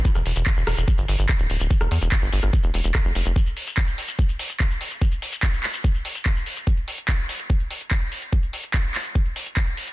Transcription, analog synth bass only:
\new Staff \with { instrumentName = "Analog synth bass" } { \clef bass \time 4/4 \key e \phrygian \tempo 4 = 145 r16 e,,16 e,,16 e,,16 r16 e,,16 e,,16 e,,16 r16 g,,16 g,,16 g,,16 r16 d,,16 d,,16 d,,16 | r16 e,,16 e,16 e,,16 r16 g,,16 g,,16 g,,16 r16 e,,16 e,,16 e,,16 r16 f,,16 f,,16 f,,16 | r1 | r1 |
r1 | r1 | }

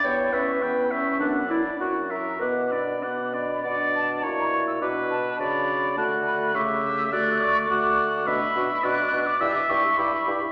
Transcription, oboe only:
\new Staff \with { instrumentName = "Oboe" } { \time 2/4 \key b \minor \tempo 4 = 104 g''8 e''8 g''8 e''8 | fis''8 d''8 fis''8 e''8 | fis''8 d''8 fis''8 d''8 | d''4 cis''4 |
b'4 d''4 | fis''4 e''4 | d''4 fis''4 | e''4 d''4 |
e''4 e''8 r8 | }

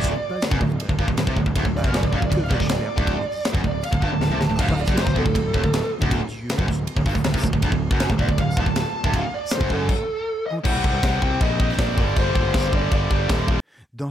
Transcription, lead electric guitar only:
\new Staff \with { instrumentName = "Lead electric guitar" } { \time 4/4 \tempo 4 = 158 d''4 r2. | r8 d''16 f''16 d''16 d''16 f''16 d''16 d''16 f''16 d''8 d''4~ | d''4 r8 d''8 f''8 a''4. | f''8 d''8 c''8 a'2 r8 |
r1 | r4. d''8 f''8 a''4. | f''8 d''8 c''8 a'2 ees''8 | fis''4. g''8 ees''8 ees''8 d''4 |
c''4. d''8 d''4 r4 | }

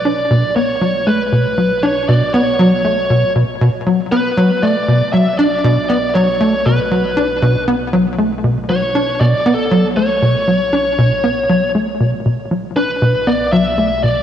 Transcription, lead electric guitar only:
\new Staff \with { instrumentName = "Lead electric guitar" } { \time 4/4 \key b \minor \tempo 4 = 118 d''4 cis''4 b'4. cis''8 | d''8 cis''2 r4. | b'4 d''4 e''8 d''4 d''8 | cis''4 b'2 r4 |
r4 cis''4 \tuplet 3/2 { d''4 a'8~ } a'8 cis''8~ | cis''2. r4 | r4 b'4 d''8 e''4 d''8 | }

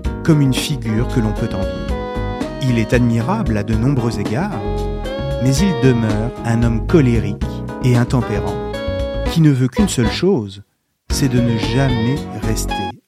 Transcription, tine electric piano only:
\new Staff \with { instrumentName = "Tine electric piano" } { \time 7/8 \key fis \mixolydian \tempo 4 = 114 << { r2. r8 | r2 r8 gis''16 fis''16 dis''8 | r2. r8 | r2. r8 |
r2. r8 | <dis' fis' gis'>8 r8 <dis' fis' gis'>8 <dis' fis' gis'>8 r4. | r2. r8 | } \\ { <gis b dis' fis' ais'>8 <gis b dis' fis' ais'>4 <gis b dis' fis' ais'>4 <gis b dis' fis' ais'>4 | <gis b dis' fis' gis'>8 <gis b dis' fis' gis'>4 <gis b dis' fis' cis''>4 <gis b dis' fis' cis''>4 | <gis dis' e' fis' ais'>8 <gis dis' e' fis' gis'>4 <gis dis' e' fis' cis''>4 <gis dis' e' fis' cis''>4 | <gis dis' e' fis' cis''>8 <gis dis' e' fis' ais'>4 <gis dis' e' fis' gis'>4 <gis dis' e' fis' ais'>4 |
<a cis' dis' gis' b'>8 <a cis' dis' gis' b'>4 <gis cis' dis' gis' b'>4 <a cis' dis' gis' b'>4 | r2. r8 | <fis ais cis' e' ais'>4. <fis ais cis' e' ais'>4 <fis ais cis' e' gis'>8 <fis ais cis' e' cis''>8 | } >> }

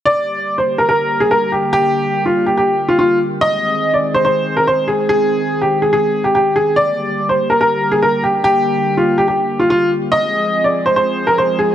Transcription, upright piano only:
\new Staff \with { instrumentName = "Upright piano" } { \time 4/4 \key g \phrygian \tempo 4 = 143 d''4~ d''16 c''8 bes'16 bes'8. aes'16 bes'8 g'8 | g'4~ g'16 f'8 g'16 g'8. f'16 f'8 r8 | ees''4~ ees''16 d''8 c''16 c''8. bes'16 c''8 aes'8 | aes'4~ aes'16 g'8 aes'16 aes'8. g'16 g'8 aes'8 |
d''4~ d''16 c''8 bes'16 bes'8. aes'16 bes'8 g'8 | g'4~ g'16 f'8 g'16 g'8. f'16 f'8 r8 | ees''4~ ees''16 d''8 c''16 c''8. bes'16 c''8 aes'8 | }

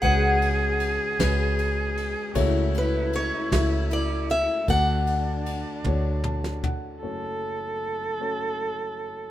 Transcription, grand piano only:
<<
  \new Staff \with { instrumentName = "Grand piano" } { \time 6/8 \key fis \minor \tempo 4. = 51 << { r2. | r2. | r2 a''8 fis''8 | r2. | } \\ { <gis cis' fis' b'>4 r8 <gis cis' fis' b'>4 r8 | <a e' fis' cis''>4 r8 <a e' fis' e''>4 r8 | <a d' fis' d''>4 r8 <a d' fis' cis''>4 r8 | <a cis' fis' cis''>4 r8 <a cis' fis' cis''>4 r8 | } >> }
  \new Staff \with { instrumentName = "Grand piano" } { \clef bass \time 6/8 \key fis \minor <cis, cis>2. | <cis, cis>2. | <d, d>2. | <fis,, fis,>2. | }
>>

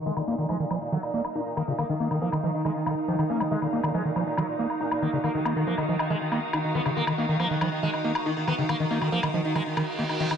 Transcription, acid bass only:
\new Staff \with { instrumentName = "Acid bass" } { \clef bass \time 4/4 \key ees \minor \tempo 4 = 139 ees16 ees16 bes16 ees16 f16 ees16 f16 r16 ees16 r16 bes16 r16 ees'16 r16 ees16 des16 | ees16 ees16 bes16 ees16 f16 ees16 f16 r16 ees16 r16 ees16 r16 f16 ees16 bes16 des16 | ees16 ees16 bes16 ees16 f16 ees16 f16 r16 ees16 r16 bes16 r16 ees'16 r16 ees16 des16 | ees16 ees16 bes16 ees16 f16 ees16 f16 r16 ees16 r16 bes16 r16 ees'16 r16 ees16 des16 |
ees16 ees16 bes16 ees16 f16 ees16 f16 r16 ees16 r16 bes16 r16 ees'16 r16 ees16 des16 | ees16 ees16 bes16 ees16 f16 ees16 f16 r16 ees16 r16 ees16 r16 bes16 r16 ees16 ees16 | }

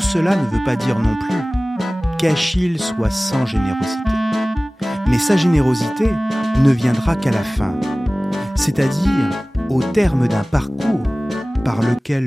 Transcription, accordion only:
\new Staff \with { instrumentName = "Accordion" } { \time 2/4 \key g \major \tempo 4 = 120 r8 <b d' g'>8 r8 <b d' g'>8 | r8 <gis b e'>8 r8 <gis b e'>8 | r8 <gis b e'>8 r8 <gis b e'>8 | r8 <a c' e'>8 r8 <a c' e'>8 |
r8 <a c' e'>8 r8 <a c' e'>8 | r8 <fis a d'>8 r8 <fis a d'>8 | r8 <fis a d'>8 r8 <fis a d'>8 | r8 <g a d'>8 r8 <g a d'>8 |
r8 <g a d'>8 r8 <g a d'>8 | r8 <e a cis'>8 r8 <e a cis'>8 | r8 <e a cis'>8 r8 <e a cis'>8 | r8 <fis a d'>8 r8 <fis a d'>8 | }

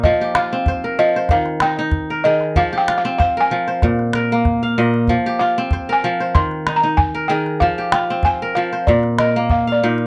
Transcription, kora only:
<<
  \new Staff \with { instrumentName = "Kora" } { \time 4/4 \key f \minor \tempo 4 = 95 ees'16 g'16 f'8 c''16 bes'8 c''8 r16 ees'8. bes'16 aes'8~ | aes'16 g'16 f'8 c''16 bes'8 c''8 r16 bes'8. f''16 ees''8~ | ees''16 g'16 f'8 c''16 bes'8 c''8 r16 ees'8. bes'16 aes'8~ | aes'16 g'16 f'8 c''16 bes'8 c''8 r16 bes'8. f''16 ees'8 | }
  \new Staff \with { instrumentName = "Kora" } { \clef bass \time 4/4 \key f \minor f8 r16 c'8 r16 f8 ees8 r16 ees'8 r16 ees8 | f8 r16 c'8 r16 f8 bes,8 r16 bes8 r16 bes,8 | f8 r16 c'8 r16 f8 ees8 r16 ees'8 r16 ees8 | f8 r16 c'8 r16 f8 bes,8 r16 bes8 r16 bes,8 | }
>>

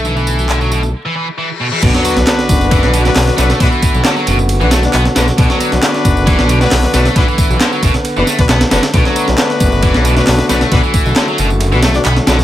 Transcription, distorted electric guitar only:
\new Staff \with { instrumentName = "Distorted electric guitar" } { \clef bass \time 4/4 \key b \minor \tempo 4 = 135 e16 e8. d16 fis16 b,16 r8 e16 e16 r16 e16 r16 b,16 e16 | b,16 fis16 fis16 r4 r16 e8 b,16 a,16 r8 a8 | e16 e8. d16 fis16 b,16 r8 e16 a16 r16 b16 r16 d16 r16 | b,16 fis16 fis16 r4 r16 e8 b,16 a,16 r8 a8 |
e16 e8. d16 fis16 b,16 r8 e16 a16 r16 b16 r16 d16 r16 | b,16 fis16 fis16 r4 r16 e8 b,16 a,16 r8 a8 | e16 e8. d16 fis16 b,16 r8 e16 a16 r16 b16 r16 d16 r16 | }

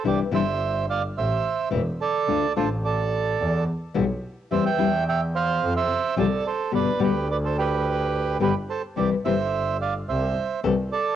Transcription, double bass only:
\new Staff \with { instrumentName = "Double bass" } { \clef bass \time 4/4 \key c \major \tempo 4 = 108 c,8 g,,4. a,,8 r8 e,,8 r8 | d,8 a,,4. e,8 r8 b,,8 r8 | e,8 e,4. f,8 r8 c,8 r8 | g,,8 d,2~ d,8 g,,8 r8 |
c,8 g,,4. c,8 r8 c,8 r8 | }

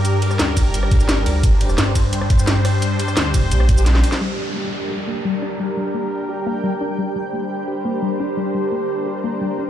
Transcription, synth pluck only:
\new Staff \with { instrumentName = "Synth pluck" } { \time 4/4 \key g \minor \tempo 4 = 173 r1 | r1 | r1 | g8 g8 bes8 r8 g'8 bes8 g8 d'8 |
g8 g8 bes8 r8 g'8 bes8 g8 d'8 | g8 g8 bes8 r8 g'8 bes8 g8 d'8 | g8 g8 bes8 r8 g'8 bes8 g8 d'8 | }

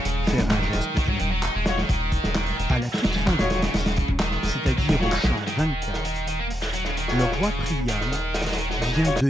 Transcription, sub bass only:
\new Staff \with { instrumentName = "Sub bass" } { \clef bass \time 4/4 \key ees \minor \tempo 4 = 130 ees,,8 r16 ees,,8 r16 ees,,16 r8. ees,,8 r16 ees,,8 r16 | ees,,8 r16 ees,,8 r16 ees,,16 r8. ees,,8 r16 ees,,8 r16 | ees,,8 r16 ees,,8 r16 ees,,16 r8. ees,,8 r16 bes,,16 r8 | ees,,1~ |
ees,,1 | }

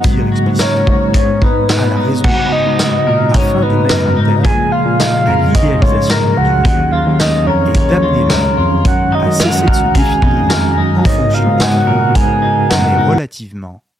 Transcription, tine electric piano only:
\new Staff \with { instrumentName = "Tine electric piano" } { \clef bass \time 4/4 \key gis \dorian \tempo 4 = 109 gis,8. gis,8. gis,8 gis,8 gis,4 r8 | gis,8. gis,8. ais,8 gis,4 fis,8 gis,8 | ais,8. ais,8. eis,4 gis,4 cis,8 | dis,8. dis,8. eis,8 dis,4 cis,8 eis,8 |
fis,8. fis,8. cis,4 eis,4 fis,8 | gis,8. gis,8. ais,8 gis,4 fis,8 gis,8 | }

